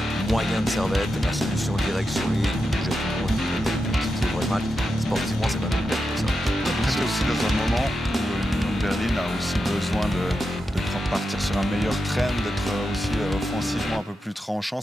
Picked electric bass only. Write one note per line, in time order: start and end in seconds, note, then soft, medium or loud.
0.00 0.18 D1 medium
0.22 0.29 D1 medium
0.30 0.38 D1 medium
0.40 0.57 F1 loud
0.57 0.66 D1 medium
0.67 0.76 A1 loud
0.77 0.85 D1 medium
0.87 0.94 D1 medium
0.95 1.04 D2 medium
1.05 1.13 D1 medium
1.14 1.22 D1 medium
1.23 1.32 D1 loud
1.32 1.40 D1 medium
1.41 1.50 D1 medium
1.51 1.59 D1 medium
1.60 1.78 D1 medium
1.79 1.87 D1 medium
1.88 2.06 D1 medium
2.07 2.15 D1 medium
2.16 2.24 F1 loud
2.25 2.43 D1 medium
2.44 2.52 C2 medium
2.53 2.62 D1 medium
2.63 2.72 D1 medium
2.72 2.80 A1 loud
2.81 2.90 D1 medium
2.91 3.17 D1 medium
3.18 3.27 D1 medium
3.29 3.37 D1 loud
3.37 3.55 F1 loud
3.56 3.64 D1 medium
3.65 3.74 A1 loud
3.74 3.83 D1 medium
3.84 3.93 D1 medium
3.94 4.02 D2 loud
4.03 4.12 D1 medium
4.12 4.21 D1 loud
4.22 4.31 D1 medium
4.32 4.40 D1 medium
4.42 4.49 D1 medium
4.50 4.58 D1 medium
4.59 4.76 D1 medium
4.78 4.87 D1 loud
4.88 5.05 D1 medium
5.06 5.14 D1 medium
5.15 5.23 F1 loud
5.24 5.41 D1 medium
5.44 5.51 C2 loud
5.51 5.60 D1 medium
5.61 5.70 D1 medium
5.72 5.78 A1 loud
5.79 5.88 D1 medium
5.88 6.15 D1 loud
6.18 6.27 D1 medium
6.28 6.45 F1 loud
6.47 6.63 G1 medium
6.64 6.81 D1 loud
6.84 6.91 C2 loud
6.91 7.00 D2 loud
7.01 7.19 A1 loud
7.21 7.38 D1 medium
7.38 7.47 F1 loud
7.49 7.66 D1 loud
7.68 7.79 C2 loud
7.77 7.92 D#1 loud
7.96 8.11 D#1 medium
8.14 8.29 D#2 medium
8.33 8.48 D#1 medium
8.52 8.67 D#2 loud
8.69 8.85 G1 medium
8.89 9.04 D#1 medium
9.09 9.24 F1 medium
9.26 9.42 F1 loud
9.45 9.60 F1 medium
9.64 9.95 F1 medium
10.03 10.18 F1 medium
10.20 10.36 F1 medium
10.39 10.54 F1 medium
10.58 10.78 F1 medium
10.78 10.93 G1 loud
10.96 11.11 G1 medium
11.16 11.31 G2 medium
11.35 11.49 G1 medium
11.53 11.68 G2 medium
11.73 11.88 A#1 medium
11.91 12.06 G1 medium
12.10 12.25 G1 medium
12.29 12.44 G1 medium
12.47 12.62 G1 medium
12.65 12.96 G1 medium
13.04 13.19 G1 medium
13.22 13.37 G1 medium
13.41 13.56 G1 medium
13.59 13.75 C#2 medium
13.78 13.96 D1 medium